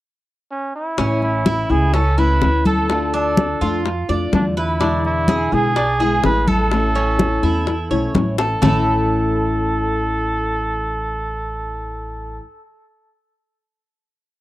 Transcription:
0.51 C#4
0.75 E4
0.97 A1 E3 A3 C#4 E4, high bongo, high conga
1.22 E4, high conga
1.46 E4, high bongo, high conga
1.70 C#2 A3 C#4 E4 G#4
1.94 C#4 A4, muted nylon-string guitar stroke, high bongo, high conga
2.18 A3 C#4 E4 B4, high conga
2.41 D2 E3 A3 C#4 E4, high bongo, low bongo, high conga
2.65 A4, high conga
2.89 D3 A3 D4 F4, high bongo, high conga
3.14 D4 A4, high conga
3.37 high bongo, high conga
3.61 F2 A3 D4 F4, high bongo, high conga
3.85 muted nylon-string guitar stroke, high bongo, high conga
4.09 F2 A3 D4 F4 D5, high bongo, high conga
4.32 E2 D3 A3 D4 F4, high bongo, low bongo, high conga
4.57 E4 B4, high bongo, high conga
4.80 B2 D3 G#3 B3 D4 E4, high bongo, high conga
5.05 E4, high conga
5.28 G#4, high bongo, high conga
5.52 B1 D3 G#3 B3 E4 G#4
5.76 D4, muted nylon-string guitar stroke, high bongo, high conga
6.00 D3 G#3 B3 E4 G#4, high conga
6.24 A1 D3 G#3 B3 E4 B4, high bongo, low bongo, high conga
6.48 A4, high conga
6.71 E3 A3 C#4 E4, high bongo, high conga
6.95 C#4, high conga
7.19 high bongo, high conga
7.43 E2 A3 C#4 E4, high bongo, high conga
7.67 muted nylon-string guitar stroke, high bongo, high conga
7.91 B1 A3 C#4 E4 C#5, high bongo, high conga
8.14 A1 E3 A3 C#4 E4, high bongo, low bongo, high conga
8.38 A4, high bongo, high conga
8.62 A1 A2 E3 A3 C#4 E4 A4, low bongo, low conga

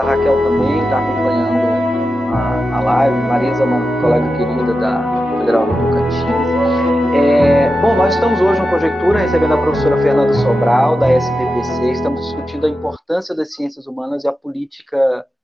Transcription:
Already playing: E2 G#3 E5 B5
0.00 B3 E4 G#4 B4 E5 G#5
0.19 F#4
0.29 A3
0.39 E4
0.58 G#1 G#2 B3 F#4 F#5
0.79 B3
0.88 C#4
0.98 E4
1.16 B3 E4 B4 E5
1.35 E4
1.55 B3
1.74 C#4 E4 B4 E5
1.93 F#4
2.12 E4
2.31 B1 B2 B3 D#4 D#5 F#5 B5
2.49 B3
2.59 F#4 F#5
2.69 F#4
2.87 G#3 B3 E4 B4 E5 F#5
3.08 F#4
3.26 B3
3.31 C#4 C#5
3.44 F#3 D#4 F#4 B4 D#5 F#5
3.64 G#4
3.73 B3
3.83 F#4
4.01 D#2 C#4 C#5
4.22 B3
4.40 F#4
4.45 A3 A4
4.58 G#3 B3 B4 F#5
4.77 F#4
4.87 F#3
4.96 B3
5.12 D#4 F#4 B4 F#5
5.32 G#4
5.42 F#4 F#5
5.52 F#4
5.57 A4 A5
5.70 E1 E2 B3 G#4 E5 G#5 B5
5.89 B3
6.07 E4
6.27 B3 A4 B4 E5 G#5 A5
6.43 E4 B4 B5
6.56 C#5 C#6
6.65 B3
6.84 E4 B4 E5 G#5 B5
7.03 F#4
7.24 E4
7.41 E1 E2 A3 A4 F#5 A5
7.61 C#4
7.71 G#3
7.81 F#4
7.98 A3 C#4 C#5 F#5
8.16 F#4
8.36 C#4
8.55 F#4 C#5 F#5
8.75 G#4
8.94 F#4
9.12 D#2 B3 F#4 B4 F#5 B5
9.33 B3
9.42 A4 A5
9.51 F#4 B4
9.71 C#2 C#3 G#3 G#4 C#5 E5 G#5
9.92 G#3
10.14 E4 E5
10.34 B1 B2 D#4 B4 D#5 F#5 B5
10.58 B3
10.68 F#4 F#5
10.79 F#4 B4
11.01 E1 E2 G#3 F#4 F#5 G#5
11.24 B3
11.46 G#4
11.68 B3 E4 B4 E5 G#5
11.91 G#4
12.16 B3
12.37 G#4 B4 E5 G#5
12.61 A4
12.81 G#4

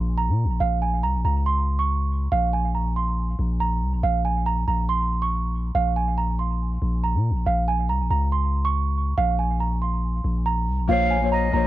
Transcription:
Already playing: A#1 C6
0.18 A#5
0.29 A#2
0.45 A#1
0.60 A#1 F5
0.82 G#5
1.03 C2 A#5
1.15 A#1
1.25 C#2 A#5
1.46 C6
1.79 C#6
2.32 A#1 F5
2.53 G#5
2.75 A#5
2.96 C6
3.39 A#1
3.60 A#5
3.82 C2
3.93 A#1
4.03 A#1 F5
4.25 G#5
4.46 A#5
4.67 A#1 A#5
4.89 C6
5.22 C#6
5.75 A#1 F5
5.96 G#5
6.18 A#5
6.39 C6
6.82 A#1
7.04 A#5
7.15 A#2
7.30 A#1
7.46 A#1 F5
7.68 G#5
7.89 C2 A#5
8.00 A#1
8.10 C#2 A#5
8.32 C6
8.65 C#6
9.18 A#1 F5
9.39 G#5
9.60 A#5
9.82 C6
10.25 A#1
10.46 A#5
10.68 C2
10.79 A#1
10.87 A#1 A#3 F4 C5 C#5 F5
11.11 G#5
11.20 A#3 F4 C5 C#5
11.32 D#5 A#5
11.51 A#1 A#3 F4 C5 C#5 A#5

